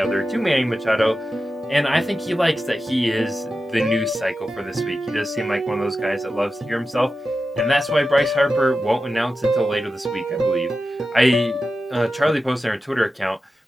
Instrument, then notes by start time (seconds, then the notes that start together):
steel-string acoustic guitar
0.03 G2 B3 D4 F4
0.36 D4
0.67 F4
0.98 G2 D4
1.32 B3
1.63 G4
1.94 G2 B3 D4 F4
2.26 D4
2.56 F4
2.87 G2 D4
3.18 B3
3.51 G4
3.80 D3 D5
4.15 A#4
4.48 F4
4.74 D3 F4
5.08 D4
5.37 F#4
5.67 D3
5.99 D4
6.30 D4
6.61 D3
6.93 D4
7.25 C5
7.56 C3 D5
7.89 D5
8.18 D5
8.49 C3 C5
8.82 G4
9.14 A#4
9.44 C3 C5
9.72 G4
10.05 A#4
10.38 C3 C5
10.70 G4
11.00 A#4
11.32 G3 D5
11.62 G4
11.95 A#4
12.26 G3 D5